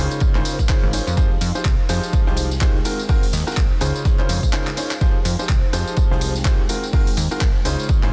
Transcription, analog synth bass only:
0.35 G#1
0.83 G#1
1.07 F2
1.41 F2
1.65 C2
1.89 F2
2.27 C2
3.33 D#2
3.57 A#1
3.81 C#2
4.29 F2
5.25 F2
5.49 C2
5.73 F2
6.11 C2
7.17 D#2
7.41 A#1
7.65 C#2
8.03 G#1

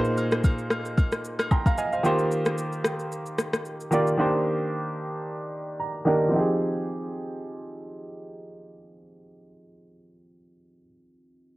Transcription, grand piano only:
Already playing: A#2 A#3 D#4 G#4
0.00 C5
1.51 G5 A#5 C6
1.66 F5 A#5
1.78 D#5 F5 G#5
1.93 C5 F5
2.03 D#3 A#3 F4 G4 C5
3.91 D#3 A#3 F4 G4 D5
4.18 D#3 A#3 D4 G4 C5
5.80 A#5
6.05 D#3 A#3 D4 G4 A#4 D#5
6.28 F3 C4
6.33 D#4 G4
6.39 G#4

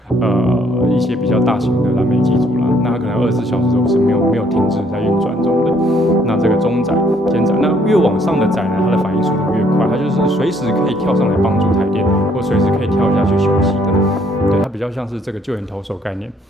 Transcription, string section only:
0.10 D3 F#3 B3 F#4 B4
1.98 A4
3.86 E3 G3 G4 B4
7.61 D3 F#3 A3 F#4 A4
9.48 B4
11.35 G3 B3 G4

